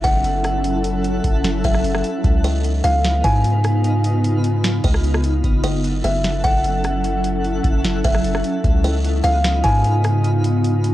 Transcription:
Already playing: F#3 C#4 E4 A4 F#5, downlifter
0.04 F#1 F#5, kick, closed hi-hat
0.24 closed hi-hat
0.44 cross-stick, closed hi-hat
0.64 closed hi-hat
0.84 closed hi-hat
1.04 closed hi-hat
1.24 F#1, kick, closed hi-hat
1.44 snare, closed hi-hat
1.64 F#1 E5, kick, closed hi-hat
1.74 cross-stick
1.84 closed hi-hat
1.94 cross-stick
2.04 closed hi-hat
2.24 C#2 C#3 B3 D#4 F4 B4 F5, kick, closed hi-hat
2.44 D#5, closed hi-hat
2.64 closed hi-hat
2.84 C#2 F5, closed hi-hat
3.04 snare, closed hi-hat
3.24 G#2 G#5, kick, closed hi-hat
3.44 closed hi-hat
3.64 cross-stick, closed hi-hat
3.84 closed hi-hat
4.04 closed hi-hat
4.24 closed hi-hat
4.44 closed hi-hat
4.64 snare, closed hi-hat
4.84 C#2 D#5, kick, closed hi-hat
4.94 cross-stick
5.04 closed hi-hat
5.15 cross-stick
5.24 closed hi-hat
5.44 F#1 F#3 C#4 E4 A4 F#5, kick, closed hi-hat
5.64 D#5, closed hi-hat
5.84 closed hi-hat
6.04 F#1 E5, closed hi-hat
6.24 snare, closed hi-hat
6.44 F#1 F#5, kick, closed hi-hat
6.64 closed hi-hat
6.84 cross-stick, closed hi-hat
7.04 closed hi-hat
7.24 closed hi-hat
7.44 closed hi-hat
7.64 F#1, kick, closed hi-hat
7.84 snare, closed hi-hat
8.04 F#1 E5, kick, closed hi-hat
8.14 cross-stick
8.24 closed hi-hat
8.35 cross-stick
8.44 closed hi-hat
8.64 C#2 C#3 B3 D#4 F4 B4 F5, kick, closed hi-hat
8.84 D#5, closed hi-hat
9.04 closed hi-hat
9.24 C#2 F5, closed hi-hat
9.44 snare, closed hi-hat
9.64 G#2 G#5, kick, closed hi-hat
9.84 closed hi-hat
10.04 cross-stick, closed hi-hat
10.24 closed hi-hat
10.44 closed hi-hat
10.64 closed hi-hat
10.84 closed hi-hat

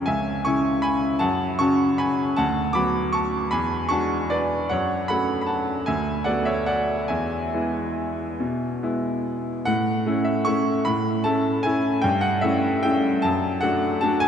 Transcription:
Already playing: F2 C#3 C#4 F4 C#5
0.06 C#2 E5 G#5
0.45 C#3 C#4 E4 G#5 C#6
0.82 G#5 B5
1.19 F#2 F#5 A5
1.59 C#3 C#4 F#4 A5 C#6
1.98 G#5 B5
2.36 D2 F#5 A5
2.73 F#3 B3 F#4 B5 D6
3.13 A5 C#6
3.51 E2 G#5 B5
3.89 G#3 D4 F#4 A5 C#6
4.30 B4 D5
4.69 F#2 C#5 F#5
5.08 A3 C#4 F#4 F#5 B5
5.41 B5
5.46 F#5 A5
5.86 D2 E5 G#5
6.24 A3 B3 F#4 D5 F#5
6.45 C#5 E5
6.66 D5 F#5
7.08 E2 E5 G#5
7.54 G#3 B3 E4
8.40 B2
8.83 G#3 B3 E4
9.65 A2 F#5
10.06 A3 C#4 E4
10.24 E5
10.45 A3 C#4 E4 C#6
10.85 A2 B5
11.24 A3 C#4 E4 A5
11.63 A3 C#4 E4 G#5
12.02 G2 G5
12.21 F#5
12.41 A3 C#4 E4 E5
12.83 A3 C#4 E4 G5
13.22 F#2 A5
13.61 A3 D4 F#4 F#5
14.01 A3 D4 F#4 A5
14.20 G#5

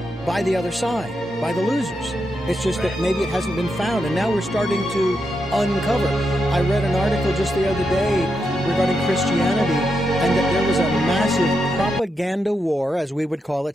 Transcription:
Already playing: A#1 A#3 D#4 F4 A#4 G5
0.16 F3 C#4 F4 A#4 C#5 F5
0.39 A#3 F4 A#4
0.63 F3 C#4 A#4 C#5
0.86 A#3 F4 A#4
1.07 F3 C#4 A#4 C#5 A#5
1.30 A#3 F4 A#4
1.51 F3 C#4 A#4 C#5
1.73 A#3 F4 A#4
1.92 C2 C4 A4 D#5 A5
2.13 A3 D#4 C5
2.35 C4 D#5 C6
2.57 A3 D#4 C5
2.77 C4 D#5 D#6
2.98 A3 D#4 C5
3.18 C4 D#5 D6
3.39 A3 D#4 C5
3.59 A#1 F3 C#4 G4 A#4 C#5 C6
3.78 A#3 F4 A#4
3.98 F3 C#4 A#5
4.02 A#4 C#5
4.19 A#3 F4 A#4
4.39 F3 C#4 F4 A#4 C#5 C#6
4.59 A#3 F4 A#4
4.79 F3 C#4 G4 A#4 C#5
4.99 A#3 F4 A#4
5.19 C#2 G#3 C#4 F4 G#4 C#5 F5
6.40 F#5
6.81 G#3 C#4 F4 A#4 C#5 F5
7.21 G#4
7.61 F1 G#3 C#4 F4 F#4 C#5 G#5
8.02 D#4 F4
8.42 F#1 A#3 C#4 F#4 C#5 F#5
8.84 G#4
9.25 A#4
9.67 G#5
10.07 A#3 C#4 C#5 F#5
10.91 A#3 C#4 G#4 C#5 A#5
11.34 F#4
11.76 F1 G#3 C#4 G#4 C#5 G#5

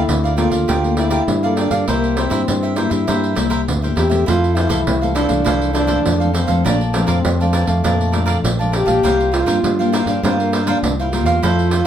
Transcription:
Already playing: A#3 E4 A4
0.08 D2 D3, pandeiro
0.24 A#4 D5 F5, pandeiro
0.36 A#3 F4 G4 A4 A#4 D5 F5, pandeiro
0.50 D2 A#4 D5 F5, pandeiro
0.68 D2 G3 G4 A#4 D5 F5, pandeiro
0.84 A#3 A4, pandeiro
0.97 E4 G4 A#4 D5 F5, pandeiro
1.10 G4 A#4 D5 F5, pandeiro
1.28 G2 D3, pandeiro
1.43 A#3 F4 A4 A#4 D5 F5, pandeiro
1.56 D4 G4 A#4 D5 F5, pandeiro
1.71 G2 A#4 D5 F5, pandeiro
1.88 C2 C3 G3 A#3 E4 A#4 C5 E5, pandeiro
2.04 pandeiro
2.17 C4 E4 A#4 C5 E5, pandeiro
2.30 G2 G3 A#3 E4 A#4 C5 E5, pandeiro
2.48 G2, pandeiro
2.63 A#4 C5 E5, pandeiro
2.76 G3 A#3 E4 A#4 C5 E5, pandeiro
2.90 G2 A#4 C5 E5, pandeiro
3.07 G2 C3 G3 A#3 E4 A#4 C5 E5, pandeiro
3.24 pandeiro
3.35 C2 G3 A#3 E4 A#4 C5 E5, pandeiro
3.50 E4 A#4 C5 E5, pandeiro
3.68 D2 G2, pandeiro
3.82 G3 A#3 E4 A#4 C5 E5, pandeiro
3.95 E2 E4 G4 A#4 C5 E5, pandeiro
4.10 A3 C4 A#4 C5 E5, pandeiro
4.26 F2 E4 F4 A4 C5 F5, pandeiro
4.44 pandeiro
4.54 E4 A4 C5 F5, pandeiro
4.69 C2 E3 A3 C4 E4 A4 C5 F5, pandeiro
4.87 C2 C3, pandeiro
5.02 E3 A3 C4 A4 C5 F5, pandeiro
5.15 D4 E4 A4 C5 F5, pandeiro
5.28 C2 E3 A3 C4 A4 C5 F5, pandeiro
5.44 C2 F2 E3 A3 C4 E4 A4 C5 F5, pandeiro
5.62 pandeiro
5.73 D4 E4 A4 C5 F5, pandeiro
5.87 E3 A3 C4 E4 A4 C5 F5, pandeiro
6.06 F2 C3, pandeiro
6.20 E3 A3 A4 C5 F5, pandeiro
6.24 C4
6.33 C4 E4 A4 C5 F5, pandeiro
6.47 F2 F3 A3 D4 A4 C5 F5, pandeiro
6.65 A#1 A#2 D4 A#4 D5 F5 A5, pandeiro
6.81 pandeiro
6.93 F3 A3 C4 D4 A#4 D5 F5 A5, pandeiro
7.07 F2 A#4 D5 F5 A5, pandeiro
7.25 F2, pandeiro
7.40 F3 A3 D4 D5 F5 A5, pandeiro
7.53 A#4 D5 F5 A5, pandeiro
7.67 F2 A3 D5 F5 A5, pandeiro
7.84 F2 A#2 F3 A3 D4 A#4 D5 F5 A5, pandeiro
8.01 pandeiro
8.12 F3 A3 D4 A#4 D5 F5 A5, pandeiro
8.26 A#4 D5 F5 A5, pandeiro
8.44 A#1 F2, pandeiro
8.59 F3 A3 D4 D5 F5 A5, pandeiro
8.72 G4 A#4 D5 F5 A5, pandeiro
8.86 A#1 G3 A#3 F4 D5 F5 A5, pandeiro
9.03 C2 C3 F4 A#4 C5 F5, pandeiro
9.21 pandeiro
9.32 F4 A#4 C5 F5, pandeiro
9.46 G2 G3 A#3 F4 A#4 C5 F5, pandeiro
9.64 G2, pandeiro
9.79 G3 A#3 F4 A#4 C5 F5, pandeiro
9.92 E4 F4 A#4 C5 F5, pandeiro
10.06 G2 D4 A#4 C5 F5, pandeiro
10.23 G2 C3 G3 A#3 C4 F4 A#4 C5 F5, pandeiro
10.39 A#3, pandeiro
10.52 F4 A#4 C5 F5, pandeiro
10.66 G3 A#3 D4 F4 A#4 C5 F5, pandeiro
10.83 C2 G2, pandeiro
10.99 E4 A#4 C5 F5, pandeiro
11.11 G3 A#3 F4 A#4 C5 F5, pandeiro
11.25 E2 A#4 C5 F5, pandeiro
11.42 F2 F3 A3 C4 E4 A4 C5 F5, pandeiro
11.59 pandeiro
11.71 E4 A4 C5 F5, pandeiro

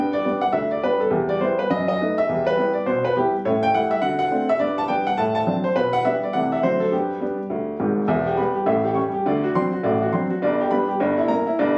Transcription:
Already playing: G2 B3 G5
0.13 D5
0.25 G3 B3 D4
0.41 F#5
0.53 D2 E5
0.71 D5
0.83 G3 B3 D4 B4
1.00 A4
1.10 E2 G3 G4
1.29 D5
1.41 G3 B3 E4 C5
1.59 B4
1.70 F#2 D#5
1.88 D#5
2.01 A3 B3 D#4
2.18 E5
2.29 E2 G3
2.47 B4
2.57 G3 B3 E4
2.73 D5
2.86 B2 C5
3.05 B4
3.17 G3 B3 E4 G4
3.45 A2 C#4 C#5
3.63 G5
3.74 G3 A3 E4 F#5
3.91 E5
4.02 D3 F#4 F#5
4.19 F#5
4.30 A3 C4 D4
4.49 E5
4.59 G2 B3 D5
4.78 A5
4.88 G3 B3 D4 G5
5.07 F#5
5.17 A2 A5
5.35 A5
5.47 F#3 C4 D4
5.64 C5
5.76 B2 B4
5.93 F#5
6.05 G3 B3 D4 E5
6.23 D5
6.33 C3 E3 A3 E4 F#5
6.52 E5
6.63 D3 F#3 A3 D4 F#4 C5
6.80 A4
6.92 G2 B3 G4
7.20 G3 B3 D4
7.50 D2
7.80 G#1 G#2
8.08 E1 E2 E5
8.26 G4
8.37 G3 B3 B5
8.55 G4
8.66 A1 A2 E5
8.85 G4
8.94 G3 C#4 C#6
9.14 G4
9.26 D2 D3 D5
9.44 F#4
9.55 F#3 C4 D4 C6
9.73 F#4
9.83 A1 A2 D5
10.02 F#4
10.13 F#3 C4 D4 C6
10.30 F#4
10.42 G1 G2 D5
10.60 G4
10.71 G3 B3 D4 B5
10.89 G4
11.00 G1 G2 C#5
11.17 E4
11.28 A#3 C#4 A#5
11.47 E4
11.59 G1 G2 D5

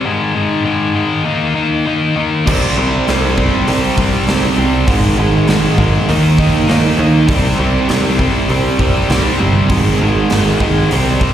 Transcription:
0.04 G#2 D#3 G#3
0.35 G#2 D#3 G#3
0.65 G#2 D#3 G#3
0.94 G#2 D#3 G#3
1.24 D#3 A#3 D#4
1.55 D#3 A#3 D#4
1.86 D#3 A#3 D#4
2.16 D#3 A#3 D#4
2.46 C2 C3 G3 C4, kick, crash
2.77 C2 C3 G3 C4
3.07 C2 C3 G3 C4, snare, open hi-hat
3.37 C3 G3 C4, kick
3.68 C2 C3 G3 C4, open hi-hat
3.98 C2 C3 G3 C4, kick
4.28 C2 C3 G3 C4, snare, open hi-hat
4.58 C2 C3 G3 C4
4.87 G#1 G#2 D#3 G#3, kick, open hi-hat
5.17 G#1 G#2 D#3 G#3
5.48 G#1 G#2 D#3 G#3, snare, open hi-hat
5.78 G#1 G#2 D#3 G#3, kick
6.08 D#2 D#3 A#3 D#4, open hi-hat
6.38 D#3 A#3 D#4, kick
6.68 D#2 D#3 A#3 D#4, snare, open hi-hat
6.98 D#2 D#3 A#3 D#4
7.28 C2 C3 G3 C4, kick, open hi-hat
7.58 C2 C3 G3 C4
7.89 C2 C3 G3 C4, snare, open hi-hat
8.18 C3 G3 C4, kick
8.49 C2 C3 G3 C4, open hi-hat
8.79 C2 C3 G3 C4, kick
9.09 C2 C3 G3 C4, snare, open hi-hat
9.38 G1 C3 G3 C4
9.69 G#1 G#2 D#3 G#3, kick, open hi-hat
9.99 G#1 G#2 D#3 G#3
10.29 G#1 G#2 D#3 G#3, snare, open hi-hat
10.59 G#1 G#2 D#3 G#3, kick
10.90 C2 C3 G3 C4, open hi-hat
11.20 C3 G3 C4, kick

